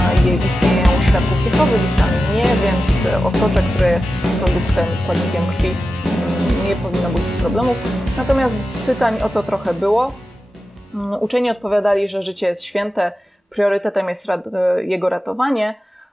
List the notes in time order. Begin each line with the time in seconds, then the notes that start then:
Already playing: F#2 F#3 C#4 F#4
0.17 B1 B2 F#3, kick, open hi-hat
0.39 B1 B2 F#3 B3
0.62 B1 B2 F#3, snare, open hi-hat
0.85 C2 C3 G3 C4, kick
1.08 kick, open hi-hat
1.53 B1 B2 F#3 B3, snare, open hi-hat
1.98 D2 D3 A3 D4, kick, open hi-hat
2.43 C2 C3 G3 C4, snare, open hi-hat
2.88 B1 B2 F#3 B3, kick, open hi-hat
3.11 B1 B2 F#3
3.33 B1 B2 F#3, snare, open hi-hat
3.56 F#2 F#3 C#4 F#4, kick
3.69 snare
3.79 B1 B2 F#3, kick, open hi-hat
4.00 B1 B2 F#3 B3
4.22 B1 B2 F#3, snare, open hi-hat
4.47 C2 C3 G3 C4, kick
4.69 F#2 F#3 C#4 F#4, kick, open hi-hat
5.15 snare, open hi-hat
5.59 F2 F3 C4 F4, kick, open hi-hat
6.04 E2 E3 B3 E4, snare, open hi-hat
6.28 snare
6.39 snare
6.49 B1 B2 F#3 B3, kick, open hi-hat
6.72 B1 B2 F#3
6.94 B1 B2 F#3, snare, open hi-hat
7.17 F#2 F#3 C#4 F#4, kick
7.28 snare
7.39 B1 B2 F#3, kick, open hi-hat
7.61 B1 B2 F#3 B3
7.84 B1 B2 F#3, snare, open hi-hat
8.07 C2 C3 G3 C4, kick
8.30 kick, open hi-hat
8.74 B1 B2 F#3 B3, snare, open hi-hat
9.10 snare
9.20 D2 D3 A3 D4, kick, open hi-hat
9.65 C2 C3 G3 C4, snare, open hi-hat
10.09 B1 B2 F#3 B3, kick, open hi-hat
10.33 B1 B2 F#3
10.54 B1 B2 F#3, snare, open hi-hat
10.77 F#2 F#3 C#4 F#4, kick
10.89 snare
11.00 B1 B2 F#3, kick, open hi-hat
11.23 B1 B2 F#3 B3
11.45 B1 B2 F#3, snare, open hi-hat
11.68 C2 C3 G3 C4, kick
11.90 F#2 F#3 C#4 F#4, kick, open hi-hat
12.36 snare, open hi-hat
12.80 F2 F3 C4 F4, kick, open hi-hat
13.25 E2 E3 B3 E4, snare, open hi-hat
13.49 snare
13.60 snare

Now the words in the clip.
istnieje u świadków Jehowy, w islamie nie, więc osocze, które jest produktem, składnikiem krwi, mm, nie powinno budzić problemów. Natomiast pytań o to trochę było. Mm, uczeni odpowiadali, że życie jest święte, priorytetem jest jego ratowanie,